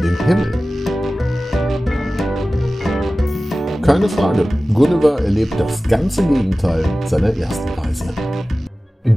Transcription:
0.02 clarinet A4, high conga
0.20 upright bass A1, transistor combo organ D4 F#4 A4, bombo rim, cowbell, high conga, low timbale, short guiro
0.37 short guiro
0.53 upright bass G1, clarinet G4, bombo low, cowbell, high conga, long guiro
0.86 transistor combo organ D4 G4 B4, bombo rim, cowbell, high conga, short guiro
1.03 low conga, short guiro
1.19 upright bass B1, clarinet B4, bombo low, cowbell, high conga, long guiro
1.53 upright bass B1, transistor combo organ D4 G4 D5, clarinet B4, bombo low, bombo rim, cowbell, high conga, low conga, short guiro
1.69 clarinet G4, short guiro
1.86 upright bass G1, clarinet A4, bombo low, cowbell, high conga, long guiro
2.19 transistor combo organ D4 G4 B4, clarinet B4, bombo rim, cowbell, high conga, short guiro
2.36 clarinet G4, short guiro
2.52 upright bass B1, bombo low, cowbell, high conga, long guiro
2.85 upright bass C#2, transistor combo organ D4 G4 B4, clarinet A4, bombo rim, cowbell, high conga, low timbale, short guiro
3.02 clarinet G4, short guiro
3.18 upright bass D2, clarinet F#4, bombo low, cowbell, high conga, long guiro
3.35 high conga
3.51 transistor combo organ D4 F#4 A4, bombo rim, cowbell, high conga, short guiro
3.67 low conga, high timbale, short guiro
3.85 upright bass F#2, clarinet F#4, bombo low, cowbell, high conga, long guiro
3.90 high timbale
4.01 bombo rim, high conga, high timbale
4.12 low timbale
4.17 upright bass F#2, transistor combo organ D4 F#4 A4, bombo rim, cowbell, high conga, short guiro
4.23 low timbale
4.34 low conga, low timbale, short guiro
4.45 low timbale
4.50 upright bass D2, bombo low, high conga, high timbale, long guiro
4.84 transistor combo organ D4 F#4 A4, bombo rim, high conga, high timbale, short guiro
5.01 high timbale, short guiro
5.17 upright bass D2, bombo low, high conga, high timbale, long guiro
5.51 upright bass A1, transistor combo organ D4 F#4 A4, bombo rim, high conga, high timbale, low timbale, short guiro
5.68 high timbale, short guiro
5.84 upright bass G1, bombo low, high conga, high timbale, long guiro
6.02 high conga
6.17 transistor combo organ D4 G4 B4, bombo rim, high conga, high timbale, short guiro
6.34 high timbale, short guiro
6.51 upright bass G1, bombo low, high conga, high timbale, long guiro
6.68 bombo rim, high conga
6.84 upright bass B1, transistor combo organ D4 G4 B4, bombo low, bombo rim, high conga, low conga, high timbale, low timbale, short guiro
7.01 high timbale, short guiro
7.18 upright bass G1, bombo low, high conga, high timbale, long guiro
7.50 transistor combo organ D4 G4 B4, bombo rim, high conga, high timbale, short guiro
7.67 high timbale, short guiro
7.84 upright bass G1, bombo low, high conga, high timbale, long guiro
8.01 bombo rim, high conga
8.16 upright bass B1, transistor combo organ D4 G4 B4, bombo rim, high conga, high timbale, short guiro
8.33 high timbale, short guiro
8.50 upright bass G1, bombo low, high conga, high timbale, long guiro

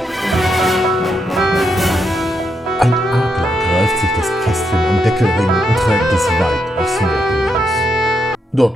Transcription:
0.33 tanpura B2, sarangi F#4, tabla tin, tabla ge
0.46 harmonium F#4
0.59 tabla na
0.84 tabla na
0.94 tanpura E3
1.11 tabla ke
1.37 sarangi G4, tabla na, tabla ge
1.51 harmonium G4
1.57 tanpura E3
1.63 sarangi F#4, tabla te
1.75 tabla ge
1.89 sarangi E4, tabla tin, tabla ge
1.95 sarangi D4
2.02 harmonium E4, sarangi E4
2.15 tanpura E2, harmonium E4, tabla na
2.40 tabla tin
2.66 sarangi F#4, tabla na
2.79 tanpura B2, harmonium F#4
2.92 sarangi G4, tabla na
3.04 harmonium G4
3.17 tabla ke
3.42 tanpura E3, sarangi A4, tabla na
3.56 harmonium A4
3.69 tabla te
3.94 tabla te
4.04 tanpura E3
4.20 sarangi G4, tabla te
4.46 sarangi F#4, tabla tin, tabla ge
4.60 harmonium F#4
4.66 tanpura E2
4.73 tabla na
4.98 tabla te
5.12 tabla te
5.24 sarangi A4, tabla ke
5.29 tanpura B2
5.37 sarangi B4, tabla te
5.49 sarangi G4, tabla na, tabla ge
5.63 harmonium G4, sarangi A4
5.75 sarangi B4, tabla ge
5.89 tanpura E3, sarangi A4, harmonium B4
6.00 sarangi C5, tabla tin, tabla ge
6.14 sarangi B4, harmonium C5
6.27 sarangi A4, tabla na
6.40 harmonium A4, sarangi B4
6.52 tanpura E3, harmonium B4, tabla tin
6.77 sarangi F#4, tabla na
6.92 harmonium F#4
6.97 sarangi A4
7.03 sarangi G4, tabla na
7.11 tanpura E2, harmonium A4
7.18 harmonium G4
7.29 tabla ke
7.49 sarangi B4
7.55 sarangi A4, tabla na, tabla ge
7.69 harmonium A4
7.75 tanpura B2
7.81 tabla ge
8.06 tabla te

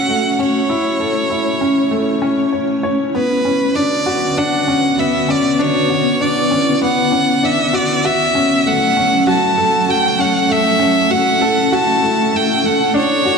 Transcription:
Already playing: upright piano A3 C#4 F#4 A4, ambient pad A3 C#4 F#4 C#5, violin F#5
0.08 upright piano A3
0.39 upright piano C#4, violin C#5
0.69 ambient pad E4, upright piano E4
1.00 upright piano A4
1.30 upright piano E4
1.61 upright piano C#4
1.91 upright piano A3
2.22 upright piano C#4
2.52 upright piano C#5
2.83 upright piano C#5
3.13 ambient pad D3 B3 F#4 B4, upright piano B3, violin B4
3.45 upright piano C#4
3.75 upright piano D4, violin D5
4.06 upright piano F#4
4.37 upright piano D4, violin F#5
4.68 upright piano C#4
4.98 upright piano B3, violin E5
5.29 upright piano C#4, violin D5
5.59 upright piano D4, ambient pad E4, violin C#5
5.90 upright piano F#4
6.20 upright piano D4, violin D5
6.51 upright piano C#4
6.82 upright piano B3, violin F#5
7.12 upright piano C#4
7.43 upright piano D4, violin E5
7.73 upright piano F#4, violin D5
8.03 ambient pad F#3 A3 C#4 A4, upright piano F#4, violin E5
8.35 upright piano C#4
8.66 upright piano A3, violin F#5
8.97 upright piano C#4
9.27 upright piano F#4, violin A5
9.58 upright piano A4
9.88 upright piano F#4, violin G5
10.19 upright piano C#4, violin F#5
10.49 upright piano A3, ambient pad E4, violin E5
10.79 upright piano C#4
11.10 upright piano F#4, violin F#5
11.41 upright piano A4
11.72 upright piano F#4, violin A5
12.02 upright piano A3
12.33 upright piano A3, violin G5
12.64 upright piano A3, violin F#5
12.93 ambient pad D3 B3 F#4, upright piano D4, violin C#5
13.25 upright piano F#4

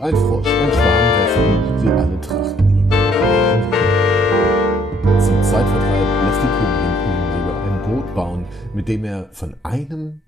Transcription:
0.12 upright bass G1, grand piano G3 A#3 F4 A4
0.45 saxophone section F3 A#3 D4 A4
0.66 saxophone section F3 A3 D4 A#4
0.74 upright bass D2, saxophone section A#3 F4 A4 D5
1.26 saxophone section A3 D#4 G4 C5
1.35 upright bass A1, grand piano G3 C4 D#4 A4
1.66 upright bass C2
1.86 grand piano F#3 D4 D#4 C5
1.97 upright bass D2
2.30 grand piano F#3 D4 D#4 D5
2.59 upright bass G1
2.91 saxophone section F3 A#3 D4 A4
3.08 saxophone section F3 A3 D4 A#4, muted upright bass stroke
3.21 upright bass A#1, grand piano G3 A#3 F4 A4, saxophone section A#3 F4 A4 C5
3.72 saxophone section F3 D4 A4 A#4
3.81 upright bass G1
4.31 grand piano G3 A#3 F4 G4, muted upright bass stroke
4.42 upright bass D2
4.92 upright bass D2
5.03 upright bass G1, grand piano G2 G3 A#3 F4 A4, saxophone section F3 A#3 D4 G4
5.37 grand piano C5
5.44 grand piano F5
5.53 grand piano A5
5.62 grand piano C6
5.71 grand piano F6
5.83 grand piano A6
5.94 grand piano C7

